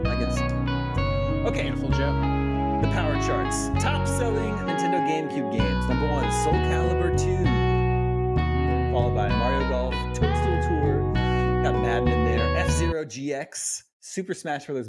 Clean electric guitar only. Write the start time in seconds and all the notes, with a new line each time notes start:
0.05 D#5
0.37 C#5
0.68 B4
0.98 C#5
1.93 A#4
2.23 G#4
2.84 E4
3.15 F#4
3.45 G#4
3.76 A#4
4.68 G#4
5.60 B4
5.91 A#4
6.23 G#4
6.53 F#4
7.46 F#4
8.38 F#4
9.30 B4
9.60 A#4
9.92 B4
10.23 G#4
10.90 F#4
11.16 F#4
12.07 F#4
12.38 C#5
12.69 B4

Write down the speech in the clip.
I guess. Okay, Beautiful Joe. the power charts: top selling Nintendo GameCube games. Number one, Soul Calibur Two, Mm. followed by Mario Golf, Toadstool Tour, got Madden in there, F Zero GX, Super Smash Bros.